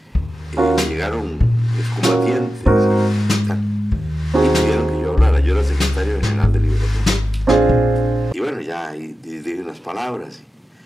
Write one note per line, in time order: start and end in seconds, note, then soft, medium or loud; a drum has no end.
0.15 1.37 D#2 medium
0.15 brush sweep soft
0.15 kick soft
0.57 0.76 C#4 soft
0.57 0.76 F4 soft
0.57 0.76 F#4 soft
0.57 0.77 A#4 soft
0.78 snare soft
0.78 hi-hat pedal soft
1.40 2.62 A#2 medium
1.40 brush sweep soft
1.40 kick soft
2.03 2.41 C#4 soft
2.03 2.42 F4 soft
2.03 2.42 F#4 soft
2.03 2.42 A#4 soft
2.03 snare soft
2.03 hi-hat pedal soft
2.66 3.88 G#2 medium
2.66 3.04 C4 soft
2.66 3.04 D#4 soft
2.66 3.05 F#4 soft
2.66 3.05 A#4 soft
2.66 brush sweep soft
2.66 kick soft
3.30 snare soft
3.30 hi-hat pedal soft
3.92 5.14 D#2 medium
3.92 brush sweep soft
3.92 kick soft
4.34 5.14 C4 soft
4.34 5.14 D#4 soft
4.34 5.14 F#4 soft
4.34 5.14 G#4 soft
4.55 snare soft
4.55 hi-hat pedal soft
5.17 6.19 C#2 medium
5.17 brush sweep soft
5.17 kick soft
5.80 snare soft
5.80 hi-hat pedal soft
6.22 6.42 G#2 medium
6.22 snare soft
6.43 7.44 G#1 medium
6.43 brush sweep soft
6.43 kick soft
7.06 snare soft
7.06 hi-hat pedal soft
7.47 7.68 A1 medium
7.47 8.28 C4 medium
7.47 8.28 D4 soft
7.47 8.28 F4 soft
7.47 8.29 G#4 medium
7.47 snare soft
7.69 8.32 A#1 medium
7.69 brush sweep soft
7.69 kick soft